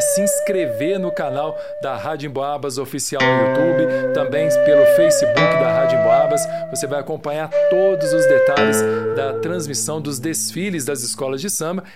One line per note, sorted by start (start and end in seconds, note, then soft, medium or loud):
0.00 2.07 D4 medium
0.00 2.06 D5 medium
3.20 5.38 C3 soft
3.20 4.27 C5 medium
4.32 5.36 D5 medium
5.37 8.58 E3 soft
5.37 6.96 E5 medium
7.52 7.99 D5 medium
7.99 8.06 D5 soft
8.05 8.58 C5 medium
8.57 11.55 A2 soft
8.57 9.58 A4 medium